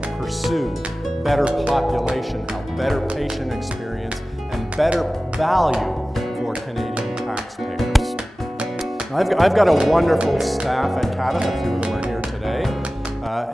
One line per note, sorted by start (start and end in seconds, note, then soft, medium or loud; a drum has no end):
0.00 0.48 A1 medium
0.00 1.24 A2 medium
0.00 0.24 E3 soft
0.00 0.65 C#4 soft
0.00 0.65 G#4 medium
0.00 0.22 B4 soft
0.00 clap medium
0.05 cajon slap medium
0.23 1.88 E3 medium
0.23 0.43 A4 medium
0.23 cajon bass medium
0.23 cajon slap soft
0.44 1.04 B4 medium
0.44 cajon bass medium
0.44 clap medium
0.65 0.81 A1 medium
0.65 0.76 C#4 soft
0.76 0.86 E4 soft
0.85 1.02 A1 medium
0.85 2.29 E4 soft
0.85 cajon slap medium
0.85 clap medium
1.05 1.22 E2 medium
1.05 1.25 C#5 medium
1.25 1.50 A1 medium
1.25 2.47 A2 medium
1.25 1.44 B4 medium
1.25 cajon bass medium
1.45 1.66 C#5 medium
1.45 clap medium
1.58 2.12 A1 medium
1.67 2.06 B4 medium
1.67 cajon slap medium
1.67 clap medium
1.89 3.50 E3 soft
1.89 cajon bass medium
2.07 2.76 A4 medium
2.07 cajon bass medium
2.07 cajon slap soft
2.07 clap medium
2.29 2.45 A1 medium
2.29 2.67 E4 soft
2.48 2.65 A1 medium
2.48 2.68 A2 medium
2.48 cajon slap medium
2.48 clap medium
2.67 2.85 E2 medium
2.67 2.90 G#2 medium
2.67 2.81 E4 medium
2.77 2.90 F#4 medium
2.82 3.50 E4 medium
2.89 3.13 F#1 medium
2.89 4.51 F#2 medium
2.89 cajon bass medium
3.10 4.50 C#4 soft
3.10 clap medium
3.20 3.74 F#1 medium
3.30 cajon slap medium
3.30 clap medium
3.51 4.50 A3 medium
3.51 4.12 G#4 medium
3.51 cajon bass medium
3.71 4.11 F#4 medium
3.71 cajon bass medium
3.71 clap medium
3.92 4.07 F#1 medium
4.12 4.27 F#1 medium
4.12 4.50 F#4 medium
4.12 cajon slap medium
4.12 clap medium
4.32 4.48 C#2 medium
4.38 4.93 G#4 medium
4.52 4.76 F#1 medium
4.52 6.15 F#2 medium
4.52 6.15 F#4 medium
4.52 cajon bass medium
4.73 clap medium
4.83 5.37 F#1 medium
4.93 5.33 E4 soft
4.93 cajon slap medium
4.93 clap medium
5.14 6.13 F#3 medium
5.14 cajon bass medium
5.14 cajon slap soft
5.34 5.75 E4 soft
5.34 cajon bass medium
5.34 clap medium
5.55 5.70 F#1 medium
5.74 5.90 F#1 medium
5.74 6.14 E4 soft
5.74 cajon slap medium
5.74 clap medium
5.96 6.11 C#2 medium
5.96 6.15 A3 soft
6.15 6.35 B2 medium
6.15 6.35 F#3 medium
6.15 6.35 B3 medium
6.15 6.35 D4 medium
6.15 6.34 F#4 medium
6.15 cajon bass medium
6.35 6.56 B3 soft
6.35 6.56 D4 soft
6.35 6.55 F#4 soft
6.56 muted nylon-string guitar stroke medium
6.56 cajon slap medium
6.56 clap medium
6.76 6.97 B3 soft
6.76 6.96 D4 soft
6.76 6.96 F#4 medium
6.76 cajon bass medium
6.97 7.16 B2 medium
6.97 7.16 F#3 medium
6.97 7.17 B3 medium
6.97 7.17 D4 medium
6.97 7.16 F#4 medium
6.97 clap medium
7.18 7.37 B3 soft
7.18 7.37 D4 soft
7.18 7.37 F#4 medium
7.18 clap medium
7.37 muted nylon-string guitar stroke medium
7.37 cajon slap medium
7.37 clap medium
7.59 7.78 B3 soft
7.59 7.78 D4 medium
7.59 7.78 F#4 medium
7.78 7.97 B2 medium
7.78 7.98 F#3 medium
7.78 7.98 B3 medium
7.78 7.98 D4 medium
7.78 7.97 F#4 medium
7.78 cajon bass medium
7.99 8.18 B3 soft
7.99 8.18 D4 soft
7.99 8.18 F#4 medium
7.99 cajon slap soft
8.18 muted nylon-string guitar stroke medium
8.18 cajon slap medium
8.18 clap medium
8.38 8.58 B3 soft
8.38 8.59 D4 soft
8.38 8.58 F#4 medium
8.38 cajon bass medium
8.59 8.79 B2 medium
8.59 8.79 F#3 medium
8.59 8.79 B3 medium
8.59 8.79 D4 medium
8.59 8.78 F#4 medium
8.59 clap medium
8.79 8.99 B3 soft
8.79 9.00 D4 soft
8.79 8.99 F#4 medium
8.79 clap medium
9.00 muted nylon-string guitar stroke medium
9.00 cajon slap loud
9.00 clap medium
9.19 9.40 B3 soft
9.19 9.40 D4 medium
9.19 9.39 F#4 medium
9.40 9.63 F#2 loud
9.40 muted nylon-string guitar stroke medium
9.40 cajon bass loud
9.67 9.86 F#2 medium
9.67 9.70 F#3 medium
9.67 9.71 A3 medium
9.67 9.71 C#4 medium
9.67 9.71 F#4 medium
9.71 9.74 F#3 medium
9.71 9.75 A3 medium
9.71 9.75 C#4 medium
9.71 9.76 F#4 medium
9.76 9.79 F#3 medium
9.76 9.79 A3 medium
9.76 9.80 C#4 medium
9.76 9.80 F#4 medium
9.80 10.19 C#3 medium
9.80 10.20 F#3 medium
9.80 10.21 A3 medium
9.80 10.20 C#4 medium
9.80 10.21 F#4 medium
9.80 cajon slap medium
9.80 clap medium
9.92 9.99 C#2 medium
10.02 10.33 F#2 medium
10.02 cajon bass medium
10.20 10.41 C#3 medium
10.20 10.41 F#3 medium
10.20 10.41 A3 medium
10.20 10.41 C#4 medium
10.20 10.40 F#4 medium
10.20 clap medium
10.32 10.70 C#2 medium
10.41 10.61 A3 soft
10.41 10.61 C#4 soft
10.41 10.61 F#4 medium
10.41 clap medium
10.61 muted nylon-string guitar stroke medium
10.61 cajon slap medium
10.61 clap medium
10.83 10.98 F#2 medium
10.83 11.03 A3 soft
10.83 11.03 C#4 medium
10.83 11.02 F#4 medium
11.03 11.26 F#2 loud
11.03 muted nylon-string guitar stroke medium
11.03 cajon bass medium
11.30 11.48 F#2 medium
11.30 11.33 F#3 soft
11.30 11.33 A3 medium
11.30 11.34 C#4 medium
11.30 11.34 F#4 medium
11.34 11.37 F#3 medium
11.34 11.38 A3 medium
11.34 11.38 C#4 medium
11.34 11.38 F#4 medium
11.38 11.42 F#3 medium
11.38 11.43 A3 medium
11.38 11.43 C#4 medium
11.38 11.43 F#4 medium
11.38 clap medium
11.43 11.82 C#3 medium
11.43 11.83 F#3 medium
11.43 11.83 A3 medium
11.43 11.83 C#4 medium
11.43 11.84 F#4 medium
11.43 cajon slap medium
11.54 11.62 C#2 medium
11.64 11.95 F#2 medium
11.64 cajon bass medium
11.83 12.03 C#3 medium
11.83 12.03 F#3 medium
11.83 12.04 A3 medium
11.83 12.04 C#4 medium
11.83 12.03 F#4 medium
11.83 clap medium
11.94 12.02 C#2 medium
12.03 12.22 A1 medium
12.03 12.24 A3 soft
12.03 12.24 C#4 medium
12.03 12.24 F#4 soft
12.03 clap medium
12.24 12.43 B1 medium
12.24 muted nylon-string guitar stroke medium
12.24 cajon slap medium
12.24 clap medium
12.44 12.63 C#2 medium
12.44 12.65 A3 soft
12.44 12.65 C#4 soft
12.44 12.64 F#4 medium
12.64 12.88 C#2 medium
12.64 13.26 C#3 medium
12.64 13.25 F3 soft
12.64 12.86 C#4 soft
12.64 13.05 G#4 medium
12.64 cajon bass medium
12.85 13.28 C#4 soft
12.85 clap medium
12.95 13.19 G#1 medium
13.05 13.27 G#4 soft
13.05 cajon slap medium
13.05 clap medium